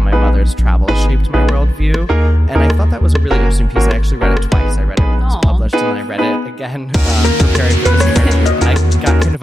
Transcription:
Already playing: sub bass G#1
0.12 sub bass A#1, grand piano B3 D#4 G#4 B4
0.58 sub bass A#1
0.88 sub bass G#1, grand piano B3 D#4 G#4 B4
1.33 sub bass A#1, grand piano B3 D#4 G#4 B4
1.49 cross-stick
1.79 sub bass G#1
1.94 cross-stick
2.09 sub bass D#2, grand piano A#3 D#4 G#4 A#4
2.55 sub bass D#2, grand piano A#3 D#4 G#4 A#4
2.70 cross-stick
3.01 sub bass D#2
3.15 cross-stick
3.30 sub bass F#1, grand piano A#3 C#4 F#4 A#4
3.76 sub bass G#1, grand piano A#3 C#4 F#4 A#4
3.91 cross-stick
4.21 sub bass F#1, grand piano A#3 C#4 F#4 A#4
4.37 cross-stick
4.52 sub bass G#1, grand piano B3 D#4 G#4 B4, kick
4.97 sub bass A#1, grand piano B3 D#4 G#4 B4, kick
5.43 sub bass A#1, kick
5.73 grand piano B3 D#4 G#4 B4
6.18 grand piano B3 D#4 G#4 B4
6.94 sub bass D#2, analog synth pad D#3 A#3 C#4 F#4, grand piano C#4 D#4 F#4 A#4, kick, crash, downlifter, shaker
7.09 shaker
7.24 steel pan A#4, shaker
7.39 sub bass E2, grand piano C#4 D#4 F#4 A#4, kick, shaker
7.55 cross-stick, shaker
7.70 shaker
7.85 sub bass E2, steel pan B4, shaker
8.00 steel pan C#5, cross-stick, shaker
8.15 sub bass D#2, grand piano C#4 D#4 F#4 A#4, kick, shaker
8.31 shaker
8.46 steel pan D#5, shaker
8.61 sub bass E2, grand piano C#4 D#4 F#4 A#4, shaker
8.76 cross-stick, shaker
8.91 shaker
9.06 sub bass D#2, grand piano C#4 D#4 F#4 A#4, shaker
9.22 cross-stick, shaker

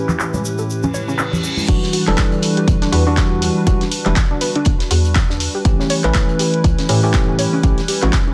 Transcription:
Already playing: analog synth pad A2 C#4 E4 G4 B4, tine electric piano E3 A3 C#4 G4
0.09 clap, low conga, shaker
0.20 clap, shaker
0.34 synth pluck C#4, high conga, shaker
0.45 shaker
0.58 synth pluck A4, shaker
0.69 reverse cymbal, shaker
0.83 synth pluck C#4, low conga, shaker
0.94 synth pluck C#5, high conga, shaker
1.08 synth pluck C#4, shaker
1.19 synth pluck C#4, clap, shaker
1.33 low conga, shaker
1.44 synth pluck G4, shaker
1.57 high conga, shaker
1.68 fm bass E1, tine electric piano E3 G3 D4 F#4, analog synth pad G3 D4 F#4 B4, synth pluck D4, kick, closed hi-hat, crash
1.83 snare
1.93 synth pluck F#4, closed hi-hat, open hi-hat
2.07 fm bass E1, tine electric piano E3 G3 D4 A4, clap, closed hi-hat
2.18 kick, snare, clap, closed hi-hat
2.32 synth pluck D4, closed hi-hat
2.42 closed hi-hat, open hi-hat
2.57 synth pluck G4, closed hi-hat
2.68 fm bass G1, kick, closed hi-hat
2.82 synth pluck D4, snare, closed hi-hat
2.92 fm bass E2, tine electric piano E3 G3 D4 F#4, synth pluck B4, open hi-hat
3.07 tine electric piano E3 G3 D4 F#4, synth pluck D4
3.17 kick, snare, clap, closed hi-hat
3.42 synth pluck F#4, closed hi-hat, open hi-hat
3.67 fm bass E1, tine electric piano E3 G3 D4 F#4, kick, closed hi-hat
3.81 synth pluck D4, snare, closed hi-hat
3.91 closed hi-hat, open hi-hat
4.06 fm bass E1, tine electric piano E3 G3 D4 E4, synth pluck G4, clap, closed hi-hat
4.16 kick, snare, clap, closed hi-hat
4.31 synth pluck D4
4.41 synth pluck B4, closed hi-hat, open hi-hat
4.55 synth pluck D4, closed hi-hat
4.65 fm bass G1, synth pluck D4, kick, closed hi-hat
4.80 snare, closed hi-hat
4.91 fm bass E2, synth pluck F#4, closed hi-hat, open hi-hat
5.05 closed hi-hat
5.15 kick, snare, clap, closed hi-hat
5.30 synth pluck D4, snare
5.40 closed hi-hat, open hi-hat
5.55 synth pluck G4
5.65 fm bass A1, tine electric piano E3 A3 C#4 G4, analog synth pad G3 C#4 E4 B4, kick, closed hi-hat
5.80 synth pluck C#4, snare
5.90 synth pluck C#5, closed hi-hat, open hi-hat
6.04 fm bass A1, tine electric piano E3 A3 C#4 B4, synth pluck C#4, clap, closed hi-hat
6.14 synth pluck C#4, kick, snare, clap, closed hi-hat
6.29 closed hi-hat
6.39 synth pluck G4, closed hi-hat, open hi-hat
6.54 closed hi-hat
6.64 fm bass C#2, kick, closed hi-hat
6.78 synth pluck C#4, snare, closed hi-hat
6.89 fm bass A2, tine electric piano E3 A3 C#4 G4, closed hi-hat, open hi-hat
7.03 tine electric piano E3 A3 C#4 G4, synth pluck A4
7.14 kick, snare, clap, closed hi-hat
7.28 synth pluck C#4
7.39 synth pluck C#5, closed hi-hat, open hi-hat
7.53 synth pluck C#4
7.63 fm bass A1, tine electric piano E3 A3 C#4 G4, synth pluck C#4, kick, closed hi-hat
7.78 snare, closed hi-hat
7.88 synth pluck G4, closed hi-hat, open hi-hat
8.02 fm bass A1, tine electric piano E3 A3 C#4 F#4, clap, closed hi-hat
8.12 kick, snare, clap, closed hi-hat
8.27 synth pluck C#4

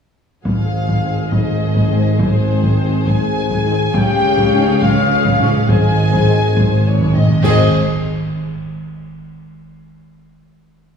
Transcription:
0.44 tuba G#1, double bass section G#1, cello section G#2, viola section G#3 G#4, french horn section F4, violin section C5 F5 G#5, trumpet section F5, taiko
0.89 taiko
1.02 trombone section G#2 C4
1.32 french horn section D#4, trumpet section D#5, violin section D#5, taiko
1.76 taiko
1.89 trombone section G#2 C4
2.19 french horn section C4, trumpet section C5, violin section C5, taiko
2.63 taiko
2.79 trombone section G#2 C4
3.06 french horn section G#4, trumpet section G#5, violin section G#5, taiko
3.51 taiko
3.65 trombone section G#2 C4
3.92 double bass section C#2, tuba C#2, cello section C#3, viola section G#3 G#4, violin section C#5 F5 G5, trumpet section G5, taiko
3.96 french horn section G4
4.38 taiko
4.54 trombone section G#2 C#4
4.81 french horn section F4, trumpet section F5, violin section F5, taiko
5.25 taiko
5.39 trombone section G#2 C#4, taiko low-mid
5.54 taiko low-mid
5.68 double bass section G#1, tuba G#1, cello section G#2, french horn section G#4, violin section C5 D#5 G#5, trumpet section G#5, taiko
5.84 timpani G#2
6.00 timpani G#2
6.08 timpani G#2
6.13 timpani G#2, taiko
6.22 timpani G#2, trombone section G#2
6.27 timpani G#2, trombone section C4
6.38 timpani G#2
6.44 timpani G#2
6.51 timpani G#2
6.56 timpani G#2, violin section C5, taiko
6.65 timpani G#2
6.73 timpani G#2
6.81 timpani G#2
6.86 timpani G#2, violin section C#5
6.96 timpani G#2
7.01 timpani G#2, taiko
7.12 timpani G#2, trombone section G#2 C4, violin section D#5, taiko low-mid
7.20 timpani G#2
7.27 timpani G#2, taiko low-mid
7.36 timpani G#2
7.43 tuba G#1, double bass section G#1, trombone section G#2 C4, timpani G#2, cello section G#2, viola section G#3 G#4, trumpet section G#4, french horn section G#4, violin section C5 D#5 G#5, concert bass drum, taiko low, crash

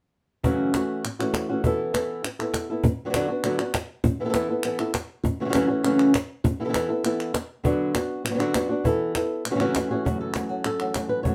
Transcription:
0.43 nylon-string guitar F#2 C#3 E3 A3 C#4 F#4, cajon bass
0.74 nylon-string guitar E3 A3 C#4 F#4, cajon slap, clap
1.04 muted nylon-string guitar stroke, clap
1.19 nylon-string guitar E3 A3 C#4 F#4, cajon slap, clap
1.34 cajon slap, clap
1.49 nylon-string guitar E3 A3 C#4 F#4
1.64 nylon-string guitar E3 B3 E4 A4, cajon bass
1.94 nylon-string guitar E3 B3 E4 A4, cajon slap, clap
2.24 muted nylon-string guitar stroke, clap
2.39 nylon-string guitar B3 E4 A4, clap
2.54 cajon slap, clap
2.70 nylon-string guitar B3 E4 A4
2.84 muted nylon-string guitar stroke, cajon bass
2.99 cajon slap
3.05 nylon-string guitar F#3 B3 D4 F#4
3.10 nylon-string guitar F#3 B3 D4 F#4
3.14 nylon-string guitar D3 F#3 B3 D4 F#4, cajon slap, clap
3.28 nylon-string guitar B3 D4 F#4
3.44 nylon-string guitar D3 F#3 B3 D4 F#4, cajon slap, clap
3.58 nylon-string guitar B3 D4 F#4, clap
3.74 muted nylon-string guitar stroke, cajon slap, clap
4.04 muted nylon-string guitar stroke, cajon bass
4.20 nylon-string guitar E3 B3 E4 A4
4.25 nylon-string guitar E3 B3 E4 A4
4.29 nylon-string guitar E3 B3 E4 A4
4.34 nylon-string guitar E3 B3 E4 A4, cajon slap, clap
4.49 nylon-string guitar B3 E4 A4
4.63 nylon-string guitar E3 B3 E4 A4, clap
4.79 nylon-string guitar B3 E4 A4, cajon slap, clap
4.94 muted nylon-string guitar stroke, cajon slap, clap
5.24 muted nylon-string guitar stroke, cajon bass
5.40 nylon-string guitar C#3 E3 A3 C#4 F#4, cajon slap
5.45 nylon-string guitar C#3 E3 A3 C#4 F#4
5.49 nylon-string guitar C#3 E3 A3 C#4 F#4, clap
5.54 nylon-string guitar F#2 C#3 E3 A3 C#4 F#4, cajon slap
5.68 nylon-string guitar E3 A3 C#4 F#4
5.83 nylon-string guitar F#2 C#3 E3 A3 C#4 F#4, clap
5.99 cajon slap, clap
6.14 muted nylon-string guitar stroke, cajon slap, clap
6.44 muted nylon-string guitar stroke, cajon bass
6.60 nylon-string guitar E3 B3 E4 A4
6.64 nylon-string guitar E3 B3 E4 A4
6.69 nylon-string guitar E3 B3 E4 A4
6.73 nylon-string guitar E3 B3 E4 A4, cajon slap, clap
6.89 nylon-string guitar B3 E4 A4
7.04 nylon-string guitar E3 B3 E4 A4, clap
7.20 cajon slap, clap
7.34 muted nylon-string guitar stroke, cajon slap, clap
7.64 nylon-string guitar D3 F#3 B3 D4 F#4, cajon bass
7.81 cajon slap
7.94 nylon-string guitar B3 D4 F#4, cajon slap, clap
8.25 muted nylon-string guitar stroke, clap
8.29 nylon-string guitar F#3 B3 D4 F#4
8.34 nylon-string guitar F#3 B3 D4 F#4
8.38 nylon-string guitar D3 F#3 B3 D4 F#4, cajon slap, clap
8.54 nylon-string guitar F#3 B3 D4 F#4, cajon slap, clap
8.69 nylon-string guitar B3 D4 F#4
8.84 nylon-string guitar E3 B3 E4 A4, cajon bass
9.15 nylon-string guitar B3 E4 A4, cajon slap, clap
9.45 muted nylon-string guitar stroke, clap
9.50 nylon-string guitar C#3 E3 A3 C#4 F#4
9.55 nylon-string guitar C#3 E3 A3 C#4 F#4
9.60 nylon-string guitar F#2 C#3 E3 A3 C#4 F#4, clap
9.74 nylon-string guitar E3 A3 C#4 F#4, cajon slap, clap
9.91 nylon-string guitar E3 A3 C#4 F#4 G#4
10.04 nylon-string guitar F#2 C#3 E3 A3 C#4 F#4, cajon bass
10.20 nylon-string guitar F#3 A4
10.34 nylon-string guitar E3 A3 C#4 F#4 G#4, cajon slap, clap
10.49 nylon-string guitar E3 A3 C#4 F#4
10.64 nylon-string guitar A4, muted nylon-string guitar stroke, clap
10.80 nylon-string guitar E3 A3 C#4 F#4, clap
10.94 nylon-string guitar E3 A3 C#4 F#4, cajon slap, clap
11.09 nylon-string guitar B4
11.23 nylon-string guitar F#2 C#3 E3 A3 C#4 F#4 C#5, cajon bass

